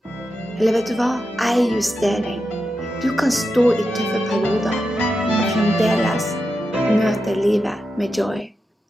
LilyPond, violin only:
\new Staff \with { instrumentName = "Violin" } { \time 3/4 \key c \major \tempo 4 = 108 e''8 f''8 g''8. a''16 g''8. c'''16 | b''8 a''8 g''8 f''8 e''4 | e''8 f''8 g''8. a''16 f''8 c'''8 | b''8 a''16 g''16 f''8. e''16 d''4 |
c''8 r2 r8 | }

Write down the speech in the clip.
Eller vet du hva? Jeg er i justering. Du kan stå i tøffe perioder og fremdeles møte livet med joy.